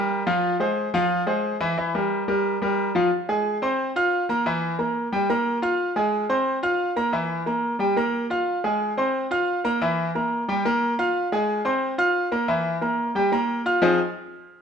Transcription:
0.00 0.21 G3 medium
0.00 0.21 G4 medium
0.00 0.21 A#4 medium
0.27 0.54 F3 medium
0.27 0.54 F4 medium
0.27 0.54 F5 medium
0.60 0.87 G#3 medium
0.60 0.88 G#4 medium
0.60 0.88 C5 medium
0.94 1.21 F3 medium
0.94 1.21 F4 medium
0.94 1.22 F5 medium
1.26 1.54 G#3 medium
1.26 1.55 G#4 medium
1.26 1.55 C5 medium
1.60 1.74 E3 medium
1.60 1.75 E4 medium
1.60 1.75 E5 medium
1.78 1.91 E3 medium
1.78 1.92 E4 medium
1.78 1.92 E5 medium
1.95 2.22 G3 medium
1.95 2.22 G4 medium
1.95 2.22 A#4 medium
2.28 2.55 G3 medium
2.28 2.55 G4 medium
2.28 2.56 A#4 medium
2.62 2.89 G3 medium
2.62 2.89 G4 medium
2.62 2.89 A#4 medium
2.95 3.09 F3 medium
2.95 3.09 F4 medium
2.95 3.09 F5 medium
3.29 3.56 G#3 medium
3.29 3.56 G#4 medium
3.29 3.56 G#5 medium
3.62 3.89 C4 medium
3.62 3.90 C5 medium
3.62 3.90 C6 medium
3.96 4.23 F4 medium
3.96 4.23 F5 medium
3.96 4.23 F6 medium
4.29 4.43 A#3 medium
4.29 4.43 A#4 medium
4.29 4.43 A#5 medium
4.46 4.73 E3 loud
4.46 4.73 E4 medium
4.46 4.74 E5 medium
4.79 5.06 A#3 medium
4.79 5.06 A#4 medium
4.79 5.07 A#5 medium
5.12 5.26 G3 medium
5.12 5.26 G4 medium
5.12 5.26 G5 medium
5.30 5.57 A#3 medium
5.30 5.57 A#4 medium
5.30 5.57 A#5 medium
5.62 5.90 F4 medium
5.62 5.90 F5 medium
5.62 5.90 F6 medium
5.96 6.23 G#3 medium
5.96 6.24 G#4 medium
5.96 6.24 G#5 medium
6.29 6.57 C4 medium
6.29 6.57 C5 medium
6.29 6.57 C6 medium
6.63 6.90 F4 medium
6.63 6.91 F5 medium
6.63 6.91 F6 medium
6.96 7.10 A#3 medium
6.96 7.10 A#4 medium
6.96 7.10 A#5 medium
7.13 7.40 E3 medium
7.13 7.41 E4 medium
7.13 7.41 E5 medium
7.46 7.74 A#3 medium
7.46 7.74 A#4 medium
7.46 7.74 A#5 medium
7.79 7.93 G3 medium
7.79 7.94 G4 medium
7.79 7.94 G5 medium
7.97 8.24 A#3 medium
7.97 8.25 A#4 medium
7.97 8.25 A#5 medium
8.30 8.58 F4 medium
8.30 8.58 F5 medium
8.30 8.58 F6 medium
8.64 8.91 G#3 medium
8.64 8.91 G#4 medium
8.64 8.92 G#5 medium
8.97 9.25 C4 medium
8.97 9.25 C5 medium
8.97 9.25 C6 medium
9.31 9.58 F4 medium
9.31 9.59 F5 medium
9.31 9.59 F6 medium
9.64 9.78 A#3 medium
9.64 9.78 A#4 medium
9.64 9.78 A#5 medium
9.81 10.09 E3 medium
9.81 10.09 E4 loud
9.81 10.09 E5 medium
10.15 10.42 A#3 medium
10.15 10.42 A#4 medium
10.15 10.43 A#5 medium
10.48 10.62 G3 medium
10.48 10.62 G4 medium
10.48 10.62 G5 medium
10.65 10.93 A#3 medium
10.65 10.93 A#4 medium
10.65 10.93 A#5 medium
10.99 11.26 F4 medium
10.99 11.26 F5 medium
10.99 11.26 F6 medium
11.32 11.59 G#3 medium
11.32 11.60 G#4 medium
11.32 11.60 G#5 medium
11.65 11.92 C4 medium
11.65 11.93 C5 medium
11.65 11.93 C6 medium
11.98 12.26 F4 medium
11.98 12.26 F5 medium
11.98 12.26 F6 medium
12.32 12.46 A#3 medium
12.32 12.46 A#4 medium
12.32 12.46 A#5 medium
12.48 12.76 E3 medium
12.48 12.76 E4 medium
12.48 12.76 E5 medium
12.81 13.09 A#3 medium
12.81 13.10 A#4 medium
12.81 13.10 A#5 medium
13.15 13.29 G3 medium
13.15 13.29 G4 medium
13.15 13.29 G5 medium
13.32 13.60 A#3 medium
13.32 13.60 A#4 medium
13.32 13.60 A#5 medium
13.66 13.80 F4 medium
13.66 13.80 F5 medium
13.66 13.80 F6 medium
13.82 13.98 F3 loud
13.82 13.98 C4 medium
13.82 13.98 D#4 medium
13.82 13.98 F4 medium
13.82 13.98 G#4 medium
13.82 13.98 C5 loud

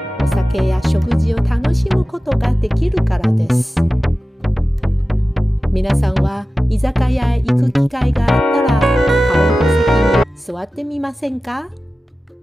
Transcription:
0.20 0.29 C#2 medium
0.32 0.53 A#1 medium
0.58 0.80 B1 medium
0.84 1.06 D#2 medium
1.11 1.33 D#2 medium
1.37 1.59 A#1 medium
1.64 1.86 B1 loud
1.91 2.02 B1 loud
2.31 2.42 A1 medium
2.44 2.65 G#1 loud
2.71 2.92 A1 medium
2.97 3.18 A1 medium
3.24 3.45 A2 medium
3.50 3.61 B2 medium
3.77 3.88 E2 loud
3.91 4.01 B1 medium
4.03 4.15 E1 loud
4.44 4.54 G#1 medium
4.57 4.78 E1 medium
4.83 5.04 F#1 medium
5.10 5.31 G#1 medium
5.36 5.58 G#1 medium
5.63 5.84 E1 medium
5.90 6.11 C#2 loud
6.16 6.27 C#2 loud
6.57 6.70 B1 medium
6.69 6.90 G#1 medium
6.96 7.17 B1 medium
7.22 7.43 B1 medium
7.48 7.70 B2 medium
7.75 7.86 C#3 medium
8.01 8.13 C#2 medium
8.16 8.26 F#1 medium
8.28 8.39 B1 loud
8.28 8.64 C#4 medium
8.28 8.64 D#4 medium
8.28 8.64 F#4 medium
8.28 8.64 A#4 loud
8.68 8.79 C#2 loud
8.81 9.02 A#1 loud
8.81 9.17 C#4 medium
8.81 9.17 D#4 medium
8.81 9.17 F#4 medium
8.81 9.18 B4 medium
8.81 8.98 C#5 loud
8.96 9.08 B4 loud
9.07 9.29 B1 loud
9.07 9.51 B4 loud
9.34 9.55 D#2 medium
9.34 9.70 C#4 medium
9.34 9.70 D#4 medium
9.34 9.71 F#4 medium
9.34 9.71 B4 medium
9.50 9.64 G#4 medium
9.61 9.82 D#2 medium
9.61 10.04 A#4 loud
9.87 10.09 A#1 medium
9.87 10.13 C#4 medium
9.87 10.13 D#4 medium
9.87 10.14 F#4 medium
9.87 10.14 A#4 medium
10.03 10.17 B4 loud
10.14 10.24 B1 loud
10.14 10.24 C#4 medium
10.14 10.24 D#4 medium
10.14 10.24 F#4 medium
10.14 10.21 G#4 medium
10.14 10.24 G#4 loud

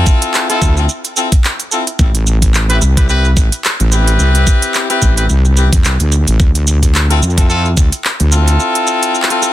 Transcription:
0.00 0.46 C4 loud
0.00 0.46 E4 medium
0.00 0.46 F4 medium
0.00 0.46 A4 loud
0.06 kick loud
0.06 shaker medium
0.22 closed hi-hat medium
0.22 shaker soft
0.34 clap loud
0.34 shaker soft
0.50 0.73 C4 loud
0.50 0.73 E4 medium
0.50 0.73 F4 medium
0.50 0.73 A4 loud
0.50 cross-stick soft
0.50 closed hi-hat medium
0.50 shaker soft
0.62 0.87 D2 medium
0.62 kick medium
0.62 shaker medium
0.77 0.87 C4 medium
0.77 0.87 E4 medium
0.77 0.87 F4 medium
0.77 0.87 A4 medium
0.77 shaker soft
0.89 shaker soft
1.05 closed hi-hat soft
1.05 shaker soft
1.17 1.29 C4 medium
1.17 1.29 E4 medium
1.17 1.29 F4 medium
1.17 1.29 A4 medium
1.17 shaker medium
1.32 kick loud
1.32 closed hi-hat medium
1.32 shaker soft
1.44 clap loud
1.44 shaker soft
1.60 closed hi-hat soft
1.60 shaker soft
1.72 1.84 C4 medium
1.72 1.84 E4 medium
1.72 1.84 F4 medium
1.72 1.84 A4 medium
1.72 shaker medium
1.87 closed hi-hat medium
1.87 shaker soft
1.99 2.80 A1 loud
1.99 kick loud
1.99 shaker soft
2.15 closed hi-hat medium
2.15 shaker soft
2.27 shaker medium
2.42 kick medium
2.42 closed hi-hat medium
2.42 shaker soft
2.54 clap loud
2.54 shaker soft
2.70 2.80 C4 loud
2.70 2.80 E4 medium
2.70 2.80 G4 medium
2.70 2.80 B4 loud
2.70 cross-stick soft
2.70 closed hi-hat soft
2.70 shaker soft
2.82 3.35 C2 loud
2.82 cross-stick medium
2.82 shaker medium
2.97 3.08 C4 medium
2.97 3.08 E4 medium
2.97 3.08 G4 medium
2.97 3.08 B4 medium
2.97 kick loud
2.97 closed hi-hat medium
2.97 shaker soft
3.09 3.29 C4 medium
3.09 3.29 E4 medium
3.09 3.29 G4 medium
3.09 3.29 B4 loud
3.09 shaker soft
3.25 shaker soft
3.37 3.50 A1 loud
3.37 kick loud
3.37 shaker medium
3.52 closed hi-hat medium
3.52 shaker soft
3.64 clap loud
3.64 shaker soft
3.80 4.17 A1 medium
3.80 closed hi-hat soft
3.80 shaker soft
3.92 4.86 C4 loud
3.92 4.86 E4 medium
3.92 4.86 G4 medium
3.92 4.86 B4 loud
3.92 shaker medium
4.07 closed hi-hat medium
4.07 shaker soft
4.19 4.45 C2 loud
4.19 shaker soft
4.35 closed hi-hat medium
4.35 shaker soft
4.47 kick loud
4.47 shaker medium
4.62 closed hi-hat medium
4.62 shaker soft
4.74 clap loud
4.74 shaker soft
4.90 5.14 C4 loud
4.90 5.14 E4 loud
4.90 5.14 G4 medium
4.90 5.14 B4 loud
4.90 cross-stick soft
4.90 closed hi-hat soft
4.90 shaker soft
5.02 5.28 A1 medium
5.02 kick medium
5.02 shaker medium
5.17 5.27 C4 medium
5.17 5.27 E4 medium
5.17 5.27 G4 medium
5.17 5.27 B4 medium
5.17 closed hi-hat medium
5.17 shaker soft
5.29 5.70 C2 loud
5.29 shaker soft
5.45 shaker soft
5.57 5.70 C4 medium
5.57 5.70 E4 medium
5.57 5.70 G4 medium
5.57 5.70 B4 medium
5.57 shaker medium
5.73 5.83 E2 loud
5.73 kick loud
5.73 closed hi-hat medium
5.73 shaker soft
5.84 5.98 C2 loud
5.84 clap loud
5.84 shaker soft
6.00 6.25 D2 loud
6.00 closed hi-hat soft
6.00 shaker soft
6.12 shaker medium
6.27 6.38 A1 loud
6.27 closed hi-hat medium
6.27 shaker soft
6.40 7.20 D2 medium
6.40 kick loud
6.40 shaker soft
6.55 closed hi-hat medium
6.55 shaker soft
6.67 shaker medium
6.83 kick medium
6.83 closed hi-hat medium
6.83 shaker soft
6.95 clap loud
6.95 shaker soft
7.10 7.20 C4 loud
7.10 7.20 E4 medium
7.10 7.20 F4 medium
7.10 7.20 A4 loud
7.10 cross-stick medium
7.10 closed hi-hat soft
7.10 shaker soft
7.16 shaker soft
7.22 7.75 F2 loud
7.22 shaker medium
7.30 shaker soft
7.38 7.48 C4 medium
7.38 7.48 E4 medium
7.38 7.48 F4 medium
7.38 7.48 A4 medium
7.38 kick loud
7.38 closed hi-hat medium
7.38 shaker soft
7.50 7.69 C4 loud
7.50 7.69 E4 loud
7.50 7.69 F4 medium
7.50 7.69 A4 loud
7.50 shaker soft
7.65 shaker soft
7.77 7.90 D2 medium
7.77 kick loud
7.77 shaker medium
7.92 closed hi-hat medium
7.92 shaker soft
8.04 clap loud
8.20 8.58 D2 loud
8.20 closed hi-hat soft
8.20 shaker soft
8.32 9.27 C4 medium
8.32 9.27 E4 medium
8.32 9.27 F4 medium
8.32 9.27 A4 loud
8.32 shaker medium
8.48 closed hi-hat medium
8.48 shaker soft
8.60 shaker soft
8.75 closed hi-hat medium
8.75 shaker soft
8.87 shaker medium
9.03 closed hi-hat medium
9.03 shaker soft
9.15 shaker soft
9.22 clap loud
9.30 9.52 C4 loud
9.30 9.52 E4 medium
9.30 9.52 F4 medium
9.30 9.52 A4 loud
9.30 cross-stick medium
9.30 closed hi-hat medium
9.30 shaker soft
9.42 cross-stick medium
9.42 shaker medium

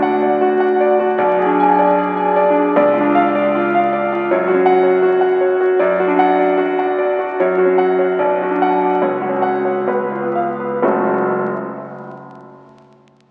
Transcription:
0.00 1.16 D2 medium
0.00 0.31 D4 soft
0.00 0.14 F#4 soft
0.00 0.22 D5 medium
0.00 0.33 F#5 medium
0.22 0.53 D5 medium
0.41 0.72 F#4 medium
0.60 0.92 F#5 medium
0.80 1.12 D5 medium
0.99 1.19 F#4 medium
1.18 2.73 B1 medium
1.18 1.50 D5 medium
1.39 1.70 G#4 medium
1.46 1.87 D4 soft
1.60 1.91 G#5 medium
1.79 2.10 D5 medium
1.98 2.30 G#4 medium
2.17 2.49 G#5 medium
2.36 2.69 D5 medium
2.50 2.77 D4 medium
2.58 2.77 G#4 medium
2.76 4.26 C#2 medium
2.76 3.08 D5 medium
2.94 3.26 F4 medium
3.00 3.43 D4 medium
3.15 3.47 F5 medium
3.35 3.67 D5 medium
3.55 3.86 F4 medium
3.75 4.05 F5 medium
3.93 4.23 D5 medium
4.13 4.31 F4 medium
4.31 5.76 F#2 medium
4.31 4.60 C#5 medium
4.48 4.77 F#4 medium
4.54 4.93 C#4 medium
4.66 4.95 F#5 medium
4.83 5.14 C#5 medium
5.02 5.33 F#4 medium
5.21 5.52 F#5 medium
5.41 5.72 C#5 soft
5.61 5.80 F#4 soft
5.79 7.34 F#2 medium
5.79 6.11 D5 medium
6.00 6.31 F#4 medium
6.07 6.49 D4 medium
6.19 6.51 F#5 medium
6.39 6.71 D5 soft
6.58 6.90 F#4 medium
6.79 7.10 F#5 medium
6.99 7.30 D5 soft
7.19 7.38 F#4 soft
7.40 8.18 F#2 medium
7.40 7.71 C#5 soft
7.58 7.90 F#4 soft
7.65 8.08 C#4 soft
7.78 8.11 F#5 medium
7.99 8.20 C#5 soft
8.19 8.98 B1 medium
8.19 8.52 D5 soft
8.42 8.74 F#4 soft
8.51 8.92 D4 soft
8.62 8.94 F#5 medium
8.83 9.02 D5 soft
9.02 9.85 C#2 soft
9.02 9.35 C#5 soft
9.22 9.56 F#4 soft
9.29 9.75 C#4 soft
9.42 9.78 F#5 medium
9.65 9.87 C#5 soft
9.88 10.80 C#2 soft
9.88 10.26 B4 soft
10.12 10.51 F4 soft
10.20 10.71 B3 soft
10.35 10.74 F5 soft
10.60 10.82 B4 soft
10.82 11.32 F#1 medium
10.82 11.32 C#2 soft
10.82 11.32 F#3 soft
10.82 11.32 A3 soft
10.82 11.33 C#4 soft
10.82 11.32 F#4 soft

